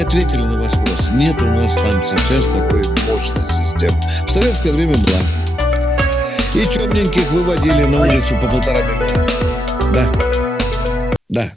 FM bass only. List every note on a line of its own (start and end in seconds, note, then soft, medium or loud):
0.07 1.34 B1 medium
1.39 2.00 E2 loud
2.18 3.45 B1 medium
3.49 3.70 E2 loud
3.76 4.24 E2 medium
4.28 5.07 B1 medium
5.07 5.55 E2 loud
5.60 6.21 B1 medium
6.39 7.66 F#1 medium
7.70 7.91 B1 medium
7.96 8.45 B1 medium
8.49 9.76 F#1 medium
9.81 10.42 B1 medium
10.60 11.16 F#1 medium